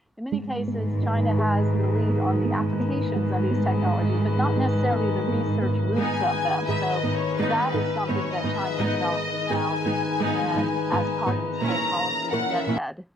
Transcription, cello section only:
0.32 G#2
3.15 G#2
5.98 G#2
6.69 G#2
7.04 G#2
7.39 G#2
7.74 G#2
8.10 G#2
8.45 G#2
8.80 G#2
9.50 G#2
9.86 G#2
10.21 G#2
10.57 G#2
10.92 G#2
11.27 G#2
11.62 A#2
12.33 A#2
12.68 A#2

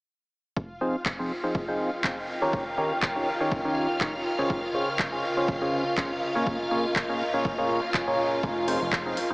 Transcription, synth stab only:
0.81 F3 C4 D#4 F4 G#4 C5
1.19 F3 C4 D#4 F4 G#4 C5
1.44 F3 C4 D#4 F4 G#4 C5
1.68 F3 C4 D#4 F4 G#4 C5
2.04 F3 C4 D#4 F4 G#4 C5
2.42 D#3 C#4 D#4 G4 A#4 C#5
2.78 D#3 C#4 D#4 G4 A#4 C#5
3.16 D#3 C#4 D#4 G4 A#4 C#5
3.40 D#3 C#4 D#4 G4 A#4 C#5
3.65 D#3 C#4 D#4 G4 A#4 C#5
4.01 D#3 C#4 D#4 G4 A#4 C#5
4.39 C#3 C#4 F4 G#4 C5 C#5
4.74 C#3 C#4 F4 G#4 C5 C#5
5.12 C#3 C#4 F4 G#4 C5 C#5
5.37 C#3 C#4 F4 G#4 C5 C#5
5.62 C#3 C#4 F4 G#4 C5 C#5
5.97 C#3 C#4 F4 G#4 C5 C#5
6.35 A#2 C#4 F4 G#4 A#4 C#5
6.71 A#2 C#4 F4 G#4 A#4 C#5
7.09 A#2 C#4 F4 G#4 A#4 C#5
7.34 A#2 C#4 F4 G#4 A#4 C#5
7.58 A#2 C#4 F4 G#4 A#4 C#5
8.08 A#2 C#4 F4 G#4 A#4 C#5
8.68 F3 C4 D#4 F4 G#4 C5
9.06 F3 C4 D#4 F4 G#4 C5
9.30 F3 C4 D#4 F4 G#4 C5

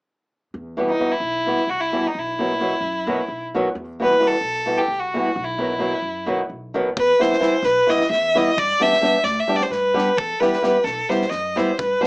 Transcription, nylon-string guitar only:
0.77 B2 E3 G3 B3
0.99 B2 E3 G3 B3
1.46 B2 E3 G3 B3
1.93 B2 E3 G3 B3
2.39 B2 D#3 F#3 B3
2.60 B2 D#3 F#3 B3
3.07 B2 D#3 F#3 B3
3.54 B2 D#3 F#3 B3
4.00 B2 E3 G3 B3
4.20 B2 E3 G3 B3
4.66 B2 E3 G3 B3
5.14 B2 E3 G3 B3
5.58 B2 D#3 F#3 B3
5.79 B2 D#3 F#3 B3
6.26 B2 D#3 F#3 B3
6.74 B2 D#3 F#3 B3
7.19 E3 G3 B3 E4
7.40 E3 G3 B3 E4
7.87 E3 G3 B3 E4
8.35 E3 G3 B3 E4
8.80 G3 B3 D4 G4
9.01 G3 B3 D4 G4
9.48 G3 B3 D4 G4
9.94 G3 B3 D4 G4
10.40 G3 B3 E4 G4
10.62 G3 B3 E4 G4
11.09 G3 B3 E4 G4
11.56 G3 B3 E4 G4
12.01 G3 B3 D4 G4

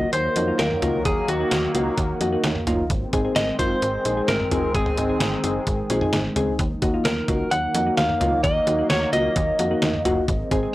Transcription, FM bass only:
0.13 D#2
0.36 F2
0.59 D#2
0.82 C#2
1.05 D#2
1.28 D#2
1.52 D#2
1.75 C#2
1.98 D#2
2.21 F2
2.44 D#2
2.67 F#1
2.90 G#1
3.13 G#1
3.36 G#1
3.59 F#1
3.82 G#1
4.05 A#1
4.29 G#1
4.52 F#1
4.75 G#1
4.98 G#1
5.21 G#1
5.44 F#1
5.67 G#1
5.90 A#1
6.13 G#1
6.36 C#2
6.59 D#2
6.82 D#2
7.05 D#2
7.28 C#2
7.51 D#2
7.74 F2
7.98 D#2
8.21 C#2
8.44 D#2
8.67 D#2
8.90 D#2
9.13 C#2
9.36 D#2
9.59 F2
9.82 D#2
10.05 F#1
10.28 G#1
10.51 G#1

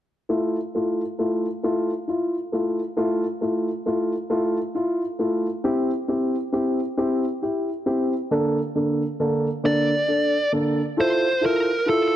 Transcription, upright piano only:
0.29 A3 E4 F4
0.75 A3 E4 F4
1.19 A3 E4 F4
1.63 A3 E4 F4
2.08 E4 F4
2.52 A3 E4 F4
2.97 A3 E4 F4
3.41 A3 E4 F4
3.86 A3 E4 F4
4.30 A3 E4 F4
4.75 E4 F4
5.19 A3 E4 F4
5.64 C4 E4 G4
6.08 C4 E4 G4
6.52 C4 E4 G4
6.97 C4 E4 G4
7.42 E4 G4
7.86 C4 E4 G4
8.31 D3 A#3 D4 A4
8.75 D3 A#3 D4 A4
9.20 D3 A#3 D4 A4
9.64 D3 A#3 D4 A4
10.08 D4 A4
10.52 D3 A#3 D4 A4
10.97 E4 F4 A4
11.41 E4 F4 A4
11.86 E4 F4 A4

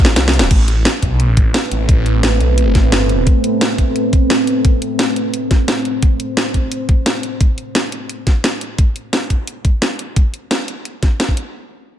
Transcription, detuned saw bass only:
Already playing: A1
0.16 C2
0.51 A1
1.03 B1
1.37 A1
1.72 A1
2.23 A1
2.40 B1
2.75 A1
2.92 G1

